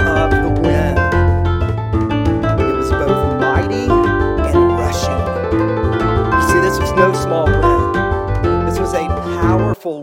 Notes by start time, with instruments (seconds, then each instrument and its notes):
Already playing: kora C4 G4 C5 D5
0.00 kora G2 G5
0.07 djembe slap, djembe tone
0.15 upright bass G1, kora D5 G5
0.31 kora D3 G4, djembe slap, djembe bass
0.39 djembe tone
0.47 upright bass G1
0.56 djembe slap
0.64 upright bass F1, kora F3 D5, djembe bass
0.73 djembe slap, djembe tone
0.89 djembe slap
0.96 upright bass F1, kora C5 F5, djembe bass
1.04 djembe slap, djembe tone
1.12 upright bass F1, kora F3 B4, djembe slap
1.28 djembe bass
1.36 djembe tone
1.45 kora F4 A4
1.52 djembe slap
1.60 upright bass A1, kora E5, djembe bass
1.69 djembe slap, djembe tone
1.77 kora A4
1.85 djembe slap
1.93 kora A2, djembe bass
2.01 djembe slap, djembe tone
2.09 upright bass A1, kora D4 A5
2.25 kora E3, djembe slap, djembe bass
2.33 djembe tone
2.42 upright bass A1, kora E4
2.49 djembe slap
2.58 upright bass C2, kora C3 A4, djembe slap, djembe bass
2.66 djembe tone
2.74 kora E4
2.90 kora D4 G4, djembe slap, djembe bass
2.99 djembe tone
3.07 upright bass C3, kora G3 A4
3.23 kora A4, djembe bass
3.31 djembe slap, djembe tone
3.39 kora C4 G4, djembe slap
3.55 upright bass G1, kora G2, djembe bass
3.63 djembe slap, djembe tone
3.72 kora B4
3.87 upright bass G1, kora F4 G4, djembe bass
4.04 upright bass G1, kora G3 G4, djembe slap
4.20 kora A4, djembe bass
4.28 djembe tone
4.37 upright bass D2, kora E4
4.44 djembe slap
4.52 upright bass F1, kora F3 F4, djembe slap, djembe bass
4.60 kora G5, djembe tone
4.69 kora F5
4.77 kora E5
4.84 kora D5, djembe bass
4.93 kora C5, djembe tone
5.02 upright bass F2, kora C4 D5
5.11 kora E5
5.17 kora D5, djembe bass
5.26 kora C5, djembe slap, djembe tone
5.34 kora B4, djembe slap
5.44 kora A4
5.51 upright bass A1, kora A2 B4, djembe bass
5.59 kora C5, djembe slap
5.67 kora B4, djembe slap
5.76 kora A4
5.83 upright bass A1, kora G4, djembe bass
5.91 kora F4 B4, djembe tone
6.00 upright bass A1, kora A3 E4 A4, djembe slap
6.08 kora F4
6.16 kora G4, djembe bass
6.24 kora F4, djembe tone
6.32 upright bass E2, kora E4 C5
6.40 kora D4, djembe slap
6.48 upright bass C2, kora C3 C5, djembe slap, djembe bass
6.56 djembe tone
6.81 kora D4 D5, djembe slap, djembe bass
6.89 djembe tone
6.97 upright bass C3, kora G3 C5
7.13 kora A4
7.21 djembe slap, djembe tone
7.29 kora C4, djembe slap
7.45 upright bass G1, kora G2 G4, djembe bass
7.54 djembe slap, djembe tone
7.63 kora F4 B4
7.77 upright bass G1, kora G4, djembe bass
7.85 djembe tone
7.94 upright bass G1, kora G3 G4, djembe slap
8.11 kora A4, djembe bass
8.19 djembe tone
8.27 upright bass G1, kora B4
8.35 djembe slap
8.43 upright bass F1, kora F3 A4, djembe bass
8.51 djembe tone
8.60 kora A4
8.76 kora G4, djembe slap
8.84 djembe tone
8.93 upright bass F2, kora C4
9.00 djembe slap
9.09 kora D5, djembe bass
9.17 djembe slap, djembe tone
9.26 kora F4
9.33 djembe slap
9.41 upright bass A1, kora A2, djembe slap, djembe bass
9.49 djembe slap, djembe tone
9.58 kora C5, djembe slap